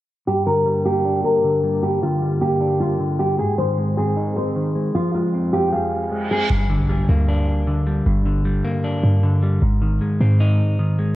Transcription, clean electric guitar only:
0.27 1.24 G2 medium
0.46 1.43 D3 medium
0.66 1.62 G3 medium
0.85 1.83 A#3 medium
1.05 2.02 D4 medium
1.44 2.01 D3 medium
1.63 2.21 G3 medium
1.83 2.80 G2 medium
2.02 2.99 D3 medium
2.22 3.18 G3 medium
2.41 3.39 A#3 medium
2.61 3.39 D4 loud
3.00 3.39 D3 medium
3.19 3.39 G3 medium
3.39 4.36 G#2 medium
3.58 4.54 D#3 medium
3.78 4.74 G#3 medium
3.97 4.95 C4 medium
4.17 4.95 D#4 loud
4.55 4.94 D#3 medium
4.75 4.95 G#3 medium
4.95 5.92 F3 medium
5.14 6.10 G#3 medium
5.33 6.30 C4 medium
5.53 6.50 F4 medium
5.72 6.50 F5 loud
6.11 6.50 G#3 medium
6.31 6.50 C4 medium
6.51 7.48 G2 medium
6.70 7.66 D3 medium
6.89 7.86 G3 medium
7.09 8.06 A#3 medium
7.28 8.26 D4 loud
7.67 8.24 D3 medium
7.87 8.44 G3 medium
8.06 9.04 G2 medium
8.26 9.22 D3 medium
8.45 9.41 G3 medium
8.65 9.62 A#3 medium
8.84 9.62 D4 loud
9.23 9.62 D3 medium
9.43 9.62 G3 medium
9.62 10.59 G#2 medium
9.82 10.78 D#3 medium
10.01 10.97 G#3 medium
10.21 11.15 C4 medium
10.40 11.15 D#4 loud
10.79 11.15 D#3 medium
10.99 11.15 G#3 medium

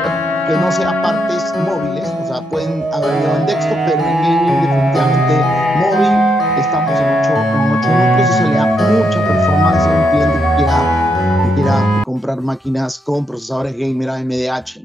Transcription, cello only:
0.05 0.51 E3 medium
0.55 1.01 F#3 medium
1.05 1.51 G#3 medium
1.54 2.00 F#3 medium
2.04 2.50 E3 medium
2.53 2.99 D#3 medium
3.03 3.48 C#3 medium
3.52 3.99 D#3 medium
4.00 4.50 E3 medium
4.48 4.98 C#3 medium
4.96 5.44 C3 medium
5.44 5.91 E3 medium
5.93 6.39 G#3 medium
6.41 6.87 E3 medium
6.88 7.37 C#3 medium
7.36 7.82 A2 medium
7.83 8.29 B2 medium
8.31 8.77 A2 medium
8.78 9.26 G#2 medium
9.25 9.72 F#2 medium
9.73 10.19 E2 medium
10.20 10.67 D#2 medium
10.68 11.14 E2 medium
11.15 11.62 F#2 medium
11.62 12.04 G#2 medium

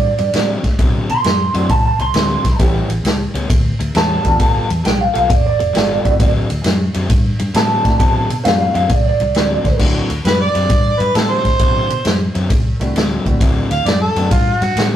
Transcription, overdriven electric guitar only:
0.19 muted overdriven electric guitar stroke medium
0.34 0.64 D3 medium
0.34 0.64 F#3 medium
0.34 0.64 C4 loud
0.34 0.63 E4 loud
0.65 muted overdriven electric guitar stroke medium
0.79 1.09 D3 medium
0.79 1.09 F#3 medium
0.79 1.09 C4 medium
0.79 1.09 E4 loud
1.10 muted overdriven electric guitar stroke medium
1.25 muted overdriven electric guitar stroke soft
1.55 1.69 D3 medium
1.55 1.70 F#3 medium
1.55 1.70 C4 medium
1.55 1.70 E4 loud
1.70 muted overdriven electric guitar stroke soft
2.00 muted overdriven electric guitar stroke medium
2.15 2.45 D3 medium
2.15 2.45 F#3 medium
2.15 2.45 C4 loud
2.15 2.44 E4 loud
2.46 muted overdriven electric guitar stroke medium
2.59 2.90 A2 medium
2.59 2.90 G3 medium
2.59 2.90 B3 loud
2.59 2.90 C#4 loud
2.91 muted overdriven electric guitar stroke soft
3.05 muted overdriven electric guitar stroke soft
3.34 3.48 A2 medium
3.34 3.48 G3 medium
3.34 3.48 B3 medium
3.34 3.49 C#4 medium
3.49 muted overdriven electric guitar stroke soft
3.80 muted overdriven electric guitar stroke medium
3.95 4.25 A2 medium
3.95 4.24 G3 medium
3.95 4.24 B3 medium
3.95 4.24 C#4 loud
4.25 muted overdriven electric guitar stroke medium
4.39 4.70 G3 medium
4.39 4.69 B3 loud
4.39 4.69 F4 medium
4.39 4.68 A4 loud
4.70 muted overdriven electric guitar stroke medium
4.84 muted overdriven electric guitar stroke soft
5.14 5.28 G3 medium
5.14 5.28 B3 medium
5.14 5.29 F4 loud
5.14 5.29 A4 loud
5.29 muted overdriven electric guitar stroke medium
5.60 muted overdriven electric guitar stroke medium
5.74 6.04 G3 medium
5.74 6.05 B3 medium
5.74 6.05 F4 medium
5.74 6.04 A4 medium
6.05 muted overdriven electric guitar stroke soft
6.20 6.50 D3 medium
6.20 6.49 F#3 medium
6.20 6.49 C4 loud
6.20 6.49 E4 loud
6.50 muted overdriven electric guitar stroke medium
6.64 muted overdriven electric guitar stroke soft
6.95 7.08 D3 medium
6.95 7.09 F#3 medium
6.95 7.09 C4 medium
6.95 7.09 E4 loud
7.10 muted overdriven electric guitar stroke soft
7.40 muted overdriven electric guitar stroke medium
7.54 7.85 D3 medium
7.54 7.84 F#3 loud
7.54 7.84 C4 loud
7.54 7.84 E4 loud
7.85 muted overdriven electric guitar stroke medium
7.99 8.30 D3 medium
7.99 8.30 F#3 medium
7.99 8.29 C4 loud
7.99 8.29 E4 medium
8.30 muted overdriven electric guitar stroke medium
8.45 muted overdriven electric guitar stroke soft
8.75 8.89 D3 medium
8.75 8.90 F#3 medium
8.75 8.90 C4 loud
8.75 8.90 E4 loud
8.91 muted overdriven electric guitar stroke soft
9.21 muted overdriven electric guitar stroke medium
9.36 9.66 D3 loud
9.36 9.66 F#3 medium
9.36 9.65 C4 loud
9.36 9.65 E4 loud
9.66 muted overdriven electric guitar stroke medium
9.80 10.10 D3 medium
9.80 10.10 F#3 medium
9.80 10.10 C4 loud
9.80 10.09 E4 medium
10.11 muted overdriven electric guitar stroke soft
10.25 muted overdriven electric guitar stroke soft
10.55 10.70 D3 medium
10.55 10.70 F#3 medium
10.55 10.70 C4 loud
10.55 10.70 E4 loud
10.71 muted overdriven electric guitar stroke soft
11.01 muted overdriven electric guitar stroke medium
11.15 11.45 D3 medium
11.15 11.45 F#3 loud
11.15 11.45 C4 medium
11.15 11.44 E4 medium
11.45 muted overdriven electric guitar stroke medium
11.60 11.90 D3 medium
11.60 11.90 F#3 medium
11.60 11.90 C4 medium
11.60 11.89 E4 loud
11.90 muted overdriven electric guitar stroke medium
12.05 muted overdriven electric guitar stroke soft
12.35 12.50 D3 medium
12.35 12.50 F#3 medium
12.35 12.50 C4 loud
12.35 12.50 E4 loud
12.51 muted overdriven electric guitar stroke soft
12.81 muted overdriven electric guitar stroke medium
12.96 13.26 D3 medium
12.96 13.26 F#3 loud
12.96 13.25 C4 medium
12.96 13.25 E4 loud
13.26 muted overdriven electric guitar stroke medium
13.41 13.71 D3 medium
13.41 13.71 F#3 medium
13.41 13.70 C4 medium
13.41 13.70 E4 loud
13.71 muted overdriven electric guitar stroke soft
13.86 muted overdriven electric guitar stroke medium
14.16 14.30 D3 medium
14.16 14.30 F#3 medium
14.16 14.31 C4 loud
14.16 14.31 E4 medium
14.31 muted overdriven electric guitar stroke soft
14.62 muted overdriven electric guitar stroke medium
14.77 14.96 D3 medium
14.77 14.96 F#3 loud
14.77 14.96 C4 loud
14.77 14.96 E4 loud

